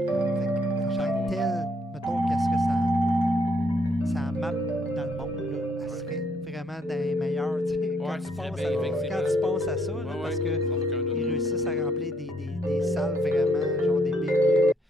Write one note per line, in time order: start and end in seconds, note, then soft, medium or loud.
0.08 0.18 A#2 medium
0.08 0.18 G3 medium
0.08 0.17 C4 soft
0.08 0.15 D5 medium
0.15 0.29 A#2 soft
0.15 0.27 G3 soft
0.15 0.25 C4 soft
0.15 0.21 D5 medium
0.21 0.28 D5 medium
0.25 0.38 A#2 medium
0.25 0.36 G3 soft
0.25 0.34 C4 soft
0.25 0.36 D5 medium
0.34 0.46 G3 soft
0.34 0.42 C4 soft
0.34 0.42 D5 medium
0.38 0.47 A#2 soft
0.38 0.49 D5 medium
0.42 0.54 G3 soft
0.42 0.50 C4 soft
0.47 0.58 A#2 medium
0.47 0.58 C4 soft
0.47 0.56 D5 medium
0.54 0.66 A#2 medium
0.54 0.62 G3 soft
0.54 0.67 C4 soft
0.54 0.63 D5 medium
0.62 0.77 A#2 medium
0.62 0.71 G3 soft
0.62 0.71 D5 medium
0.67 0.80 G3 soft
0.67 0.76 C4 soft
0.67 0.77 D5 medium
0.76 0.87 A#2 soft
0.76 0.83 C4 soft
0.76 0.84 D5 medium
0.80 0.90 G3 soft
0.80 0.91 C4 soft
0.80 0.91 D5 medium
0.87 0.98 A#2 medium
0.87 0.99 G3 soft
0.87 0.99 C4 soft
0.87 0.97 D5 medium
0.97 1.08 A#2 medium
0.97 1.08 G3 soft
0.97 1.08 C4 soft
0.97 1.02 D5 medium
1.06 1.18 A#2 medium
1.06 1.17 G3 soft
1.06 1.16 C4 soft
1.06 1.37 E5 medium
1.16 1.27 A#2 medium
1.16 1.25 G3 soft
1.16 1.24 C4 soft
1.24 1.35 A#2 medium
1.24 1.35 G3 soft
1.24 1.34 C4 soft
1.37 2.01 A#2 medium
1.37 2.01 G3 soft
1.37 2.01 C4 soft
1.37 2.01 F5 medium
2.03 2.14 G2 medium
2.03 2.12 F3 soft
2.03 2.12 A#3 medium
2.03 2.11 G5 medium
2.11 2.24 G2 soft
2.11 2.21 F3 soft
2.11 2.19 A#3 soft
2.11 2.17 G5 medium
2.17 2.27 A#3 soft
2.17 2.23 G5 medium
2.21 2.33 G2 medium
2.21 2.30 F3 soft
2.21 2.30 G5 medium
2.27 2.39 F3 soft
2.27 2.34 A#3 soft
2.27 2.35 G5 medium
2.33 2.44 G2 soft
2.33 2.41 A#3 soft
2.33 2.40 G5 medium
2.39 2.48 F3 soft
2.39 2.49 A#3 soft
2.39 2.47 G5 medium
2.44 2.53 G2 soft
2.44 2.58 F3 soft
2.44 2.54 G5 medium
2.49 2.64 G2 soft
2.49 2.57 A#3 soft
2.54 2.66 F3 soft
2.54 2.64 A#3 soft
2.54 2.61 G5 medium
2.61 2.74 G2 soft
2.61 2.71 A#3 soft
2.61 2.68 G5 medium
2.66 2.76 F3 soft
2.66 2.74 G5 medium
2.71 2.85 G2 soft
2.71 2.79 A#3 soft
2.71 2.81 G5 medium
2.76 2.85 F3 soft
2.76 2.87 A#3 soft
2.81 2.95 G2 soft
2.81 2.94 F3 soft
2.81 2.88 G5 medium
2.87 2.94 A#3 soft
2.87 2.95 G5 medium
2.94 3.06 G2 soft
2.94 3.02 F3 soft
2.94 3.02 A#3 soft
2.94 3.02 G5 medium
3.02 3.11 F3 soft
3.02 3.10 A#3 soft
3.02 3.08 G5 medium
3.06 3.16 G2 soft
3.06 3.18 A#3 soft
3.06 3.15 G5 medium
3.11 3.19 F3 soft
3.15 3.26 G2 soft
3.15 3.24 A#3 soft
3.15 3.21 G5 medium
3.19 3.26 F3 soft
3.19 3.28 G5 medium
3.24 3.37 G2 soft
3.24 3.35 F3 soft
3.24 3.32 A#3 soft
3.24 3.31 G5 medium
3.32 3.45 F3 soft
3.32 3.41 A#3 soft
3.37 3.48 G2 soft
3.37 3.47 A#3 soft
3.45 3.59 G2 soft
3.45 3.53 F3 soft
3.45 3.55 A#3 soft
3.53 3.61 F3 soft
3.53 3.63 A#3 soft
3.59 3.70 G2 soft
3.59 3.69 F3 soft
3.59 3.71 A#3 soft
3.69 3.80 G2 soft
3.69 3.77 F3 soft
3.69 3.78 A#3 soft
3.77 3.90 G2 soft
3.77 3.85 F3 soft
3.77 3.86 A#3 soft
3.85 3.93 F3 soft
3.85 3.93 A#3 soft
3.90 3.98 G2 soft
3.90 3.98 F3 soft
3.90 3.98 A#3 soft
4.01 4.11 C3 soft
4.01 4.10 D#3 soft
4.01 4.08 D4 soft
4.08 4.20 C3 soft
4.08 4.19 D#3 soft
4.08 4.15 D4 soft
4.15 4.23 D4 soft
4.19 4.29 C3 soft
4.19 4.26 D#3 soft
4.19 4.30 D4 soft
4.26 4.38 C3 soft
4.26 4.35 D#3 soft
4.26 4.37 D4 soft
4.35 4.47 C3 soft
4.35 4.44 D#3 soft
4.35 4.45 D4 soft
4.35 4.52 C5 medium
4.44 4.56 C3 soft
4.44 4.53 D#3 soft
4.44 4.52 D4 soft
4.51 4.61 D#3 soft
4.51 4.59 D4 soft
4.51 4.69 A#4 medium
4.56 4.64 C3 soft
4.56 4.67 D4 soft
4.61 4.73 C3 soft
4.61 4.70 D#3 soft
4.67 4.78 D#3 soft
4.67 4.75 D4 soft
4.67 4.86 D5 medium
4.73 4.82 C3 soft
4.73 4.83 D4 soft
4.78 4.86 D#3 soft
4.82 4.91 C3 soft
4.82 4.94 D#3 soft
4.82 4.90 D4 soft
4.82 5.18 C5 medium
4.90 5.00 C3 soft
4.90 5.02 D#3 soft
4.90 4.97 D4 soft
4.97 5.10 C3 soft
4.97 5.04 D4 soft
5.02 5.11 D#3 soft
5.02 5.12 D4 soft
5.10 5.20 C3 soft
5.10 5.20 D#3 soft
5.10 5.19 D4 soft
5.19 5.29 C3 soft
5.19 5.28 D#3 soft
5.19 5.27 D4 soft
5.19 5.37 A#4 soft
5.27 5.38 C3 soft
5.27 5.37 D#3 soft
5.27 5.34 D4 soft
5.34 5.46 C3 soft
5.34 5.44 D#3 soft
5.34 5.41 D4 soft
5.38 5.49 D4 soft
5.38 5.55 G4 medium
5.44 5.55 C3 soft
5.44 5.53 D#3 soft
5.49 5.56 D4 soft
5.53 5.64 C3 soft
5.53 5.61 D#3 soft
5.53 5.64 D4 soft
5.53 5.88 C5 medium
5.61 5.74 C3 soft
5.61 5.68 D#3 soft
5.61 5.70 D4 soft
5.68 5.76 D#3 soft
5.68 5.77 D4 soft
5.74 5.82 C3 soft
5.74 5.84 D#3 soft
5.74 5.85 D4 soft
5.82 5.92 C3 soft
5.82 5.93 D#3 soft
5.82 5.92 D4 soft
5.92 6.04 C3 soft
5.92 6.04 D#3 soft
5.92 5.99 D4 soft
5.92 6.07 A#4 soft
5.99 6.03 D4 soft
6.07 6.78 D3 soft
6.07 6.78 F3 soft
6.07 6.78 C4 soft
6.07 6.78 A#4 medium
6.82 6.91 D3 soft
6.82 6.92 F3 soft
6.82 6.90 C4 soft
6.82 6.89 A4 soft
6.89 7.00 D3 soft
6.89 7.02 F3 soft
6.89 6.98 C4 soft
6.89 6.96 A4 soft
6.96 7.06 C4 soft
6.96 7.03 A4 soft
7.00 7.08 D3 soft
7.00 7.11 F3 soft
7.00 7.09 A4 soft
7.06 7.19 D3 soft
7.06 7.14 C4 soft
7.06 7.17 A4 soft
7.11 7.21 F3 soft
7.11 7.23 C4 soft
7.17 7.27 D3 soft
7.17 7.24 A4 soft
7.21 7.31 F3 soft
7.21 7.31 C4 soft
7.21 7.31 A4 soft
7.27 7.36 D3 soft
7.27 7.40 F3 soft
7.27 7.38 A4 soft
7.31 7.40 C4 soft
7.36 7.45 D3 soft
7.36 7.49 F3 soft
7.36 7.48 C4 soft
7.36 7.45 A4 soft
7.45 7.55 D3 soft
7.45 7.56 C4 soft
7.45 7.52 A4 soft
7.49 7.59 F3 soft
7.49 7.60 A4 soft
7.55 7.63 D3 soft
7.55 7.64 C4 soft
7.59 7.72 D3 soft
7.59 7.68 F3 soft
7.59 7.67 A4 soft
7.64 7.78 F3 soft
7.64 7.73 C4 soft
7.64 7.74 A4 soft
7.72 7.82 D3 soft
7.72 7.80 C4 soft
7.72 7.82 A4 soft
7.78 7.90 D3 soft
7.78 7.88 F3 soft
7.78 7.89 C4 soft
7.78 7.85 A4 soft
7.88 7.99 D3 soft
7.88 7.98 F3 soft
7.88 7.97 C4 soft
7.97 8.09 D3 soft
7.97 8.08 F3 soft
7.97 8.06 C4 soft
8.06 8.20 D3 soft
8.06 8.20 F3 soft
8.06 8.14 C4 soft
8.14 8.20 C4 soft
8.25 9.56 G2 medium
8.42 8.68 E3 soft
8.58 8.85 D4 soft
8.58 8.74 A4 medium
8.58 8.75 C5 medium
8.76 9.03 E3 soft
8.76 8.92 G4 soft
8.76 8.92 A#4 medium
8.93 9.19 D3 soft
8.93 9.08 A#4 soft
8.93 9.09 D5 medium
9.10 9.26 C3 soft
9.10 9.24 A4 soft
9.10 9.26 C5 medium
9.26 9.53 D3 soft
9.26 9.42 F4 soft
9.26 9.42 A4 medium
9.44 9.60 D4 soft
9.44 9.59 G4 soft
9.44 9.60 A#4 medium
9.61 10.25 G2 medium
9.61 9.76 G4 medium
9.61 9.77 A#4 medium
9.77 10.03 D#3 soft
9.77 10.08 F4 soft
9.77 10.08 G#4 medium
9.94 10.20 C4 soft
10.10 10.26 D#3 soft
10.10 10.27 D#4 soft
10.10 10.27 G4 medium
10.26 12.24 G2 medium
10.26 10.34 F4 soft
10.26 10.34 A#4 medium
10.34 10.41 F4 soft
10.34 10.41 A#4 medium
10.41 10.71 D4 soft
10.41 10.50 F4 soft
10.41 10.48 A#4 medium
10.48 10.58 F4 soft
10.48 10.54 A#4 medium
10.54 10.61 A#4 medium
10.58 10.88 C4 soft
10.58 10.67 F4 soft
10.58 10.68 A#4 medium
10.67 10.75 F4 soft
10.67 10.74 A#4 medium
10.74 11.04 D4 soft
10.74 10.83 F4 soft
10.74 10.81 A#4 medium
10.81 10.91 F4 soft
10.81 10.89 A#4 medium
10.89 10.98 F4 soft
10.89 10.96 A#4 medium
10.93 11.20 C4 soft
10.93 11.03 A#4 medium
10.98 11.07 F4 soft
11.03 11.14 F4 soft
11.03 11.10 A#4 medium
11.10 11.27 A#3 soft
11.10 11.22 F4 soft
11.10 11.17 A#4 medium
11.17 11.24 A#4 medium
11.22 11.29 F4 soft
11.22 11.31 A#4 medium
11.28 11.54 C4 soft
11.28 11.37 F4 soft
11.28 11.38 A#4 medium
11.37 11.44 F4 soft
11.37 11.45 A#4 medium
11.44 11.72 D3 soft
11.44 11.51 F4 soft
11.44 11.52 A#4 medium
11.51 11.59 F4 soft
11.51 11.59 A#4 medium
11.59 11.88 C4 soft
11.59 11.67 F4 soft
11.59 11.66 A#4 medium
11.66 11.74 F4 soft
11.66 11.72 A#4 medium
11.72 11.83 F4 soft
11.72 11.78 A#4 medium
11.77 12.04 D4 soft
11.77 11.85 A#4 medium
11.83 11.90 F4 soft
11.83 11.91 A#4 medium
11.95 12.21 C4 soft
12.12 12.28 D3 soft
12.29 14.28 G2 medium
12.48 12.73 F3 soft
12.63 12.90 D4 soft
12.63 12.79 A4 medium
12.63 12.79 C5 medium
12.80 13.06 F3 soft
12.80 12.96 G4 soft
12.80 12.97 A#4 medium
12.97 13.23 D3 soft
12.97 13.13 A#4 medium
12.97 13.13 D5 medium
13.14 13.29 C3 soft
13.14 13.30 A4 medium
13.14 13.30 C5 medium
13.31 13.57 D3 soft
13.31 13.46 F4 medium
13.31 13.47 A4 medium
13.46 13.73 D4 soft
13.46 13.62 G4 soft
13.46 13.60 A#4 medium
13.62 13.89 D3 soft
13.62 13.78 G4 medium
13.62 13.79 A#4 medium
13.79 14.07 F3 medium
13.79 14.12 F4 medium
13.79 14.13 A4 medium
13.95 14.24 D3 soft
14.12 14.30 D4 soft
14.12 14.30 E4 soft
14.12 14.31 G4 medium
14.28 14.72 D3 medium
14.28 14.35 A4 medium
14.28 14.36 C5 medium
14.35 14.42 A4 medium
14.35 14.42 C5 medium
14.42 14.72 F4 medium
14.42 14.50 A4 medium
14.42 14.48 C5 medium
14.48 14.56 A4 soft
14.48 14.56 C5 medium
14.56 14.63 A4 medium
14.56 14.62 C5 medium
14.62 14.72 D4 medium
14.62 14.72 A4 soft
14.62 14.69 C5 medium
14.69 14.72 C5 medium